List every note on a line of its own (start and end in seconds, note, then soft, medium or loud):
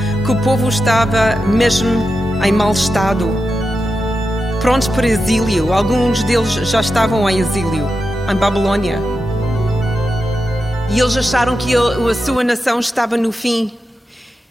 0.00 0.87 G#1 medium
0.00 0.87 G#2 medium
0.00 0.12 G#5 medium
0.13 0.25 B4 medium
0.26 0.37 E5 medium
0.38 0.50 B4 medium
0.52 0.64 B3 medium
0.66 0.77 G#3 medium
0.78 0.89 B3 medium
0.91 2.93 F#1 medium
0.91 2.93 F#2 medium
1.04 1.16 C#3 medium
1.17 1.28 A3 medium
1.30 1.41 A4 medium
1.43 1.54 C#5 medium
1.56 1.67 E5 medium
1.68 1.80 A4 medium
1.82 1.93 A5 loud
1.94 2.06 A4 medium
2.07 2.19 A5 medium
2.20 2.31 A4 medium
2.33 2.44 E5 medium
2.45 2.57 C#5 medium
2.59 2.70 A3 medium
2.71 2.83 C#3 medium
2.84 2.95 A3 medium
2.97 5.00 A1 medium
2.97 5.00 A2 loud
3.10 3.22 F#3 medium
3.23 3.34 A3 medium
3.36 3.47 A4 medium
3.48 3.60 C#5 medium
3.61 3.72 F#5 medium
3.74 3.86 A4 medium
3.87 3.99 A5 loud
4.00 4.12 A4 medium
4.13 4.24 A5 medium
4.26 4.37 A4 medium
4.38 4.50 F#5 medium
4.51 4.63 C#5 medium
4.64 4.76 A3 medium
4.77 4.89 F#3 medium
4.90 5.01 A3 medium
5.03 7.06 F#1 loud
5.03 7.06 F#2 medium
5.16 5.28 F#3 medium
5.30 5.41 B3 medium
5.42 5.54 A4 medium
5.55 5.67 B4 medium
5.68 5.79 D#5 medium
5.81 5.92 B4 medium
5.94 6.05 A5 loud
6.07 6.18 B4 medium
6.19 6.31 A5 medium
6.32 6.44 B4 medium
6.45 6.57 D#5 medium
6.58 6.70 B4 medium
6.71 6.83 B3 medium
6.84 6.96 F#3 medium
6.98 7.09 B3 medium
7.10 9.13 G1 loud
7.10 9.13 G2 medium
7.23 7.35 G3 medium
7.36 7.48 B3 medium
7.49 7.61 G4 medium
7.62 7.74 B4 medium
7.75 7.87 E5 medium
7.88 8.00 B4 medium
8.01 8.12 G5 medium
8.13 8.25 B4 medium
8.26 8.38 G5 medium
8.39 8.51 B4 medium
8.51 8.64 E5 medium
8.64 8.76 B4 medium
8.78 8.90 B3 medium
8.90 9.02 G3 medium
9.03 9.15 B3 medium
9.16 11.23 A1 medium
9.16 11.23 A2 medium
9.29 9.41 A3 medium
9.42 9.54 C4 medium
9.55 9.67 F#4 medium
9.68 9.80 A4 medium
9.82 9.93 F#5 medium
9.95 10.07 C5 medium
10.08 10.19 F#5 medium
10.21 10.33 C5 medium
10.34 10.46 F#5 medium
10.47 10.59 C5 medium
10.60 10.72 F#5 medium
10.73 10.85 A4 medium
10.87 10.99 C4 medium
11.00 11.12 A3 soft
11.14 11.25 C4 medium
11.27 12.37 B1 medium
11.27 12.37 B2 medium
11.41 11.53 F#3 soft
11.55 11.66 B3 medium
11.67 11.79 D#4 soft
11.81 11.93 F#4 medium
11.94 12.06 F#5 medium
12.08 12.20 B4 medium
12.21 12.33 D#5 medium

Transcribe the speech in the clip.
que o povo estava mesmo em mau estado, prontos para exílio. Alguns deles já estavam em exílio, em Babilônia. E eles acharam que a sua nação estava no fim.